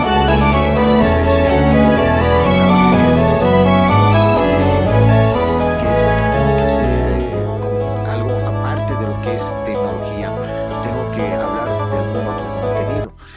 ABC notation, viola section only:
X:1
M:3/4
L:1/8
Q:1/4=124
K:Emix
V:1 name="Viola section"
A,2 A,2 C2- | C4 B,2- | B,2 B,4 | D2 C2 B,2 |
C4- C z | E6- | E6 | E6- |
E6 |]